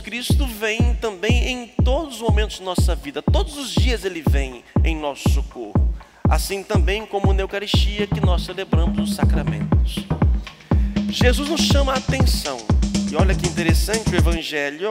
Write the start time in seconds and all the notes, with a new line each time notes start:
0.05 open hi-hat, shaker
0.19 shaker
0.30 kick, shaker
0.55 open hi-hat, shaker
0.68 shaker
0.80 kick, shaker
0.93 open hi-hat
1.05 open hi-hat, shaker
1.18 shaker
1.29 kick, shaker
1.43 shaker
1.54 open hi-hat, shaker
1.67 shaker
1.79 kick, shaker
2.04 open hi-hat, shaker
2.17 shaker
2.28 kick, shaker
2.54 open hi-hat, shaker
2.67 shaker
2.78 kick, shaker
3.03 open hi-hat, shaker
3.16 shaker
3.28 kick, shaker
3.41 shaker
3.53 open hi-hat, shaker
3.66 shaker
3.77 kick, shaker
4.02 open hi-hat, shaker
4.16 shaker
4.27 kick, shaker
4.52 open hi-hat, shaker
4.65 shaker
4.76 kick, shaker
4.90 open hi-hat
5.01 open hi-hat, shaker
5.15 shaker
5.26 kick, shaker
5.39 shaker
5.51 open hi-hat, shaker
5.64 shaker
5.75 kick, shaker
6.00 open hi-hat, shaker
6.13 shaker
6.25 kick, shaker
6.50 open hi-hat, shaker
6.63 shaker
6.75 kick, shaker
6.99 open hi-hat, shaker
7.13 shaker
7.24 kick, shaker
7.38 shaker
7.49 open hi-hat, shaker
7.62 shaker
7.74 kick, shaker
7.99 open hi-hat, muted conga, shaker
8.12 low conga, shaker
8.23 kick, shaker
8.38 muted conga
8.48 open hi-hat, shaker
8.62 shaker
8.73 kick, muted conga, shaker
8.86 open hi-hat, high conga
8.98 open hi-hat, high conga, shaker
9.11 muted conga, shaker
9.23 kick, high conga, shaker
9.35 high conga, low conga, shaker
9.47 open hi-hat, low conga, shaker
9.61 muted conga, shaker
9.72 kick, shaker
9.97 open hi-hat, muted conga, shaker
10.10 low conga, shaker
10.22 kick, shaker
10.34 muted conga
10.47 open hi-hat, shaker
10.60 shaker
10.71 kick, muted conga, high conga, shaker
10.96 open hi-hat, high conga, shaker
11.09 muted conga, shaker
11.21 kick, high conga, shaker
11.35 shaker
11.46 open hi-hat, shaker
11.59 muted conga, high conga, shaker
11.70 kick, shaker
11.96 open hi-hat, muted conga, shaker
12.08 low conga, shaker
12.20 kick, shaker
12.34 muted conga
12.45 open hi-hat, shaker
12.58 shaker
12.70 kick, muted conga, shaker
12.82 open hi-hat, high conga
12.94 open hi-hat, high conga, shaker
13.07 muted conga, shaker
13.19 kick, high conga, shaker
13.32 high conga, low conga, shaker
13.44 open hi-hat, low conga, shaker
13.57 muted conga, shaker
13.69 kick, shaker
13.94 open hi-hat, muted conga, shaker
14.06 high conga, low conga, shaker
14.18 kick, shaker
14.32 muted conga, shaker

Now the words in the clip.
Cristo vem também em todos os momentos de nossa vida, todos os dias ele vem em nosso socorro. Assim também como na Eucaristia que nós celebramos os sacramentos. Jesus nos chama a atenção, e olha que interessante, o Evangelho,